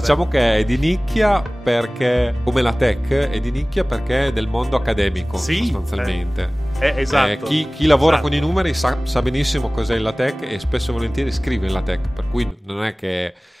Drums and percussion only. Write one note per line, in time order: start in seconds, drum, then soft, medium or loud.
0.05 kick loud
0.40 cabasa medium
0.75 kick loud
1.10 mid tom medium
1.10 cabasa medium
1.46 kick loud
1.46 cross-stick medium
1.81 mid tom medium
1.81 cabasa medium
2.17 kick loud
2.36 mid tom medium
2.52 cabasa medium
2.87 kick loud
3.22 cabasa medium
3.58 kick loud
3.93 cabasa medium
4.28 kick loud
4.28 cross-stick medium
4.64 cabasa medium
4.99 kick loud
5.18 mid tom medium
5.34 cabasa medium
5.70 kick loud
6.05 cabasa medium
6.40 kick loud
6.75 mid tom medium
6.75 cabasa medium
7.10 kick loud
7.10 cross-stick medium
7.46 mid tom medium
7.46 cabasa medium
7.82 kick loud
8.00 mid tom medium
8.16 cabasa medium
8.52 kick loud
8.87 cabasa medium
9.23 kick loud
9.58 cabasa medium
9.93 kick loud
9.93 cross-stick medium
10.28 cabasa medium
10.64 kick loud
10.83 mid tom medium
10.99 cabasa medium
11.34 kick loud
11.69 cabasa medium
12.05 kick loud
12.40 mid tom medium
12.40 cabasa medium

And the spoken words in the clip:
Diciamo che è di nicchia perché, come la tech, è di nicchia perché è del mondo accademico sì, sostanzialmente. Eh Eh, esatto. chi, chi, lavora esatto. con i numeri sa, sa, benissimo cos'è il LaTeX e spesso e volentieri scrive il LaTeX, per cui non è che...